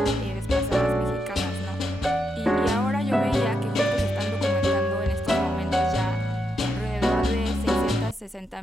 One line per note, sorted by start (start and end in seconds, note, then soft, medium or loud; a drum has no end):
0.00 0.54 B4 medium
0.05 0.69 A1 medium
0.05 kick soft
0.05 snare soft
0.05 hi-hat pedal soft
0.49 0.56 C#5 medium
0.49 kick soft
0.49 snare soft
0.71 1.11 B1 medium
0.71 1.10 A3 medium
0.71 1.10 C#4 medium
0.71 1.11 D4 medium
0.71 1.11 F#4 medium
0.71 1.99 A4 medium
0.71 1.99 D5 medium
0.71 brush sweep soft
0.71 kick soft
0.71 snare soft
1.14 muted upright bass stroke soft
1.35 2.00 F#2 medium
1.35 kick soft
1.35 snare medium
1.35 hi-hat pedal medium
1.79 snare soft
2.01 2.65 E2 medium
2.01 3.30 D5 medium
2.01 3.10 F#5 medium
2.01 brush sweep soft
2.01 kick soft
2.01 snare soft
2.46 2.65 G#3 medium
2.46 2.65 C#4 medium
2.46 2.65 D4 medium
2.46 2.65 F#4 medium
2.66 3.30 G#2 medium
2.66 kick soft
2.66 snare medium
2.66 hi-hat pedal medium
3.12 3.94 C#3 medium
3.12 3.93 G3 medium
3.12 3.94 B3 medium
3.12 3.32 E5 medium
3.12 3.94 F#5 medium
3.32 3.95 A2 medium
3.32 4.60 G4 medium
3.32 3.44 C#5 medium
3.32 brush sweep soft
3.32 kick soft
3.32 snare soft
3.75 4.44 D5 medium
3.75 snare medium
3.75 ride medium
3.97 4.61 G2 medium
3.97 hi-hat pedal medium
4.19 snare soft
4.41 4.63 C#5 medium
4.41 snare soft
4.62 5.26 F#2 medium
4.62 5.90 G4 medium
4.62 5.31 C#5 medium
4.62 brush sweep soft
4.62 kick soft
4.62 snare soft
5.06 kick soft
5.27 5.91 E2 medium
5.27 6.28 G3 medium
5.27 6.28 B3 soft
5.27 6.28 C#4 medium
5.27 5.39 E5 medium
5.27 5.71 F#5 medium
5.27 kick soft
5.27 snare soft
5.27 hi-hat pedal soft
5.71 8.11 C#5 medium
5.71 8.11 F#5 medium
5.71 snare soft
5.93 6.56 A1 medium
5.93 brush sweep soft
5.93 kick soft
5.93 snare soft
6.58 7.21 B1 medium
6.58 kick soft
6.58 snare medium
6.58 hi-hat pedal soft
7.02 7.21 G3 medium
7.02 7.21 B3 medium
7.02 7.21 C#4 medium
7.02 7.21 F#4 medium
7.02 snare soft
7.23 7.86 C#2 medium
7.23 brush sweep soft
7.23 kick soft
7.23 snare soft
7.45 snare soft
7.67 7.86 G3 medium
7.67 7.86 B3 medium
7.67 7.87 C#4 medium
7.67 7.87 F#4 medium
7.67 snare soft
7.88 8.11 A1 medium
7.88 kick soft
7.88 snare medium
7.88 hi-hat pedal soft